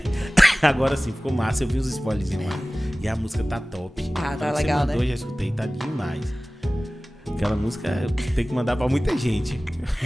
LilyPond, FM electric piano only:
\new Staff \with { instrumentName = "FM electric piano" } { \time 4/4 \key fis \minor \tempo 4 = 73 <e a b gis'>16 r8 <e a b gis'>8. <d a b fis'>8. <d a b a'>8 <d a b fis'>8 <d a b fis'>16 r8 | <e a d' fis'>16 r8 <e a d' fis'>8. <cis a b fis'>8. <cis a b b'>8 <cis a b fis'>8 <cis a b fis'>16 r8 | <e a b gis'>16 r8 <e a b gis'>8. <d a b fis'>8. <d a b a'>8 <d a b fis'>8 <d a b fis'>16 r8 | }